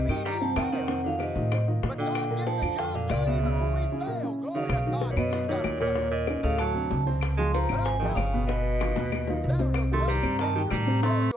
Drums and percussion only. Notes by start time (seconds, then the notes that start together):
0.09 claves
0.26 high bongo
0.56 high bongo, low bongo, claves
0.88 high bongo
1.20 high bongo, claves
1.37 high bongo
1.52 high bongo, claves
1.68 high bongo
1.83 high bongo, low bongo
2.00 high bongo
2.15 high bongo, claves
2.47 high bongo
2.63 claves
2.79 high bongo
3.10 high bongo, low bongo, claves
4.70 high bongo, claves
4.86 high bongo
5.01 high bongo
5.17 claves
5.33 high bongo
5.49 high bongo
5.64 high bongo, low bongo, claves
5.80 high bongo
5.95 high bongo
6.11 high bongo
6.27 high bongo, claves
6.58 high bongo, claves
6.75 high bongo
6.91 high bongo, low bongo
7.06 high bongo
7.21 high bongo, claves
7.39 high bongo
7.55 high bongo
7.69 claves
7.86 high bongo
8.02 high bongo
8.17 high bongo, low bongo, claves
8.34 high bongo
8.49 high bongo
8.80 high bongo, claves
8.96 low bongo
9.12 low bongo, claves
9.27 low bongo
9.59 low bongo
9.74 high bongo, claves
9.91 high bongo
10.08 high bongo
10.23 claves
10.39 high bongo
10.55 high bongo
10.70 high bongo, low bongo, claves
10.88 high bongo
11.03 high bongo
11.19 high bongo